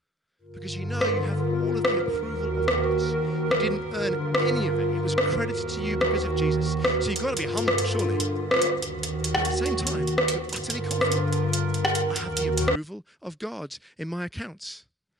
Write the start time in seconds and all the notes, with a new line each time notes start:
0.39 G2 D3 F4 A#4
1.01 cross-stick
1.85 cross-stick
2.05 D#2 D#3 F#4
2.68 cross-stick
3.51 cross-stick
3.72 G2 D3 F4
4.35 cross-stick
5.18 cross-stick
5.38 D#2 D#3 F#4
6.01 cross-stick
6.84 cross-stick
7.05 G2 D3 F4
7.16 closed hi-hat
7.37 closed hi-hat
7.57 closed hi-hat
7.68 cross-stick
7.78 closed hi-hat
7.99 closed hi-hat
8.20 closed hi-hat
8.51 cross-stick
8.54 cross-stick
8.56 cross-stick
8.59 cross-stick
8.62 cross-stick, closed hi-hat
8.64 cross-stick
8.67 cross-stick
8.69 D#2 D#3 F#4, cross-stick
8.82 closed hi-hat
9.03 closed hi-hat
9.24 closed hi-hat
9.35 cross-stick
9.45 closed hi-hat
9.66 closed hi-hat
9.87 closed hi-hat
10.07 closed hi-hat
10.18 cross-stick
10.28 closed hi-hat
10.39 G2 D3 F4 A#4
10.49 closed hi-hat
10.53 closed hi-hat
10.56 closed hi-hat
10.70 closed hi-hat
10.91 closed hi-hat
11.01 cross-stick
11.12 closed hi-hat
11.33 closed hi-hat
11.53 closed hi-hat
11.74 closed hi-hat
11.85 cross-stick
11.95 closed hi-hat
12.05 D#2 D#3 F#4
12.16 closed hi-hat
12.37 closed hi-hat
12.58 closed hi-hat
12.68 cross-stick